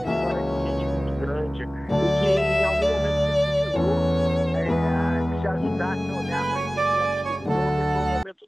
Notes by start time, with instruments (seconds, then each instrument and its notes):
0.05 grand piano C#2 C#3 E3 A#3 C#4 F#4, double bass C#2, violin E5
0.31 violin C#5
1.88 grand piano D2 D3 F#3 A3 D4, double bass D2, violin D5
1.93 grand piano A4
2.37 violin E5
2.82 violin D5
3.74 grand piano E2 E3 A3 C#4 A4, double bass E2, violin C#5
4.66 grand piano E2 E3 G#3 B3, double bass E2, violin B4
4.71 grand piano G#4
5.61 double bass F#1, grand piano F#2 C#3 F#3 G#3 A3, violin G#5
5.65 grand piano F#4
6.32 bandoneon B4
6.55 bandoneon C#5
6.77 bandoneon D5
7.25 bandoneon C#5
7.46 grand piano D2 D3 F#3 A3 F#4, double bass D2, bandoneon A4, violin F#5